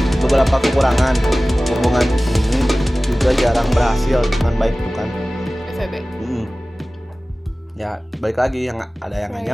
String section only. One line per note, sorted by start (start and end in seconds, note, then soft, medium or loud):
0.00 3.68 F#3 medium
0.00 3.68 B3 medium
0.00 3.68 E4 medium
0.00 3.68 A4 medium
3.72 7.03 F#3 medium
3.72 7.03 B3 medium
3.72 7.03 D4 medium
3.72 7.03 A4 medium